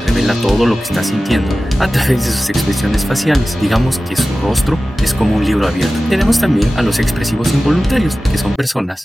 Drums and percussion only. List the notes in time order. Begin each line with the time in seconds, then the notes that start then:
0.08 kick, crash
0.49 kick, crash
0.92 snare
1.31 mid tom
1.51 floor tom
1.71 kick, crash
2.54 snare, crash
2.94 kick
3.35 kick, crash
3.76 kick
4.17 snare, crash
4.58 kick
4.99 kick, crash
5.62 snare
5.81 snare, crash
6.21 kick
6.62 kick, crash
7.03 kick
7.44 snare, crash
7.85 kick
8.25 kick, crash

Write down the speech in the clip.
revela todo lo que está sintiendo a través de sus expresiones faciales. Digamos que su rostro es como un libro abierto. Tenemos también a los expresivos involuntarios, que son personas